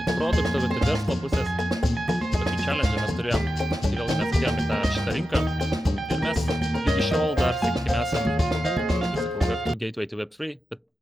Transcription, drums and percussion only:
0.07 snare medium
0.07 low conga medium
0.07 shekere medium
0.20 high conga medium
0.20 shekere soft
0.33 kick medium
0.33 shekere loud
0.45 snare medium
0.45 shekere soft
0.56 high conga medium
0.56 shekere medium
0.81 kick medium
0.81 snare medium
0.81 shekere loud
0.94 snare medium
1.08 low conga medium
1.08 shekere medium
1.32 kick medium
1.32 snare medium
1.32 shekere medium
1.59 shekere medium
1.71 snare medium
1.71 high conga medium
1.83 kick medium
1.83 low conga medium
1.83 shekere loud
2.08 low conga medium
2.08 shekere medium
2.22 high conga medium
2.22 shekere soft
2.32 kick medium
2.32 shekere loud
2.45 snare medium
2.45 shekere soft
2.58 high conga medium
2.58 shekere medium
2.83 kick medium
2.83 snare medium
2.83 shekere loud
2.96 snare medium
3.07 low conga medium
3.07 shekere medium
3.31 kick medium
3.31 snare medium
3.31 shekere loud
3.57 shekere medium
3.71 snare medium
3.71 high conga medium
3.82 kick medium
3.82 low conga medium
3.82 shekere loud
4.08 snare medium
4.08 low conga medium
4.08 shekere medium
4.20 high conga medium
4.20 shekere soft
4.33 kick medium
4.33 shekere loud
4.46 snare medium
4.46 shekere soft
4.59 high conga medium
4.59 shekere medium
4.83 kick medium
4.83 snare medium
4.83 shekere medium
4.96 snare medium
5.10 low conga medium
5.10 shekere medium
5.34 kick medium
5.34 snare medium
5.34 shekere medium
5.48 shekere soft
5.62 shekere medium
5.72 snare medium
5.72 high conga medium
5.85 kick medium
5.85 low conga medium
5.85 shekere medium
6.10 low conga medium
6.10 shekere medium
6.23 high conga medium
6.23 shekere soft
6.36 kick medium
6.36 shekere loud
6.49 snare medium
6.61 high conga medium
6.61 shekere medium
6.76 shekere soft
6.87 kick medium
6.87 snare medium
6.87 shekere medium
7.00 snare medium
7.00 high conga medium
7.12 low conga medium
7.12 shekere medium
7.37 kick medium
7.37 snare medium
7.37 shekere medium
7.51 snare soft
7.62 high conga medium
7.62 shekere medium
7.76 snare medium
7.76 shekere soft
7.88 kick medium
7.88 shekere medium
8.02 shekere soft
8.12 snare medium
8.12 low conga medium
8.12 shekere medium
8.25 high conga medium
8.38 kick medium
8.38 snare soft
8.38 shekere medium
8.51 snare medium
8.65 shekere medium
8.77 high conga medium
8.77 low conga medium
8.89 kick medium
8.89 snare medium
8.89 shekere medium
9.03 snare medium
9.14 low conga medium
9.14 shekere medium
9.41 kick medium
9.41 snare medium
9.41 shekere medium
9.65 high conga medium
9.65 shekere medium

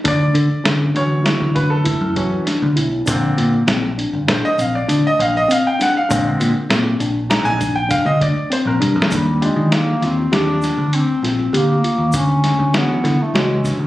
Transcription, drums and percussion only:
0.05 kick medium
0.05 closed hi-hat medium
0.35 closed hi-hat medium
0.65 snare loud
0.65 closed hi-hat medium
0.96 closed hi-hat medium
1.26 snare loud
1.26 closed hi-hat medium
1.56 kick medium
1.56 closed hi-hat medium
1.85 kick medium
1.85 closed hi-hat medium
2.16 kick medium
2.16 closed hi-hat medium
2.47 snare soft
2.47 closed hi-hat medium
2.77 closed hi-hat medium
3.07 kick loud
3.07 closed hi-hat medium
3.07 shaker medium
3.38 closed hi-hat medium
3.68 snare loud
3.68 closed hi-hat medium
3.99 closed hi-hat medium
4.28 snare medium
4.28 closed hi-hat medium
4.59 closed hi-hat medium
4.59 shaker soft
4.89 closed hi-hat medium
4.89 shaker soft
5.20 closed hi-hat medium
5.50 closed hi-hat medium
5.50 shaker soft
5.80 snare soft
5.80 closed hi-hat medium
5.80 shaker soft
6.11 kick loud
6.11 closed hi-hat medium
6.11 shaker medium
6.41 closed hi-hat medium
6.41 shaker soft
6.70 snare loud
6.70 closed hi-hat medium
6.70 shaker soft
7.00 closed hi-hat medium
7.00 shaker soft
7.31 snare loud
7.31 closed hi-hat medium
7.61 kick medium
7.61 closed hi-hat medium
7.61 shaker soft
7.90 kick loud
7.90 closed hi-hat medium
7.90 shaker soft
8.21 kick medium
8.21 closed hi-hat medium
8.52 closed hi-hat medium
8.82 closed hi-hat medium
8.82 high tom medium
9.02 snare medium
9.11 kick medium
9.11 closed hi-hat medium
9.11 shaker medium
9.42 closed hi-hat medium
9.72 snare loud
9.72 closed hi-hat medium
10.02 snare soft
10.02 closed hi-hat medium
10.33 snare loud
10.33 closed hi-hat medium
10.62 snare soft
10.62 closed hi-hat medium
10.62 shaker soft
10.93 closed hi-hat medium
11.24 snare soft
11.24 closed hi-hat medium
11.54 closed hi-hat medium
11.84 closed hi-hat medium
12.12 kick loud
12.12 closed hi-hat medium
12.12 shaker medium
12.44 snare soft
12.44 closed hi-hat medium
12.74 snare loud
12.74 closed hi-hat medium
13.05 snare soft
13.05 closed hi-hat medium
13.35 snare loud
13.35 closed hi-hat medium
13.65 kick medium
13.65 snare soft
13.65 closed hi-hat soft
13.65 shaker soft

